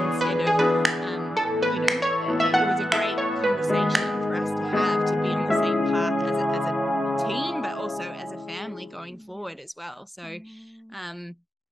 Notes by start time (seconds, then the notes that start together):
Already playing: E2 E3 B3 D4 E4 G#4 C#5, downlifter
0.21 B4
0.47 G#4
0.59 B3 D4 E4 G#4 B4
0.85 finger snap
1.37 A2 B3 A4
1.62 B4
1.88 finger snap
2.02 C#5
2.28 A3 B3 E4 A4
2.40 E5
2.53 A3 B3 E4 A4 F#5
2.92 A3 B3 E4 A4 E5, finger snap
3.18 C#5
3.44 G#2 D#3 G#4 B4
3.69 G#3 B3 D#4 G#4
3.95 G#3 B3 D#4 G#4, finger snap
4.73 G#3 B3 D#4 G#4
5.48 C#3 G#3 C#4 E4 G#4 E5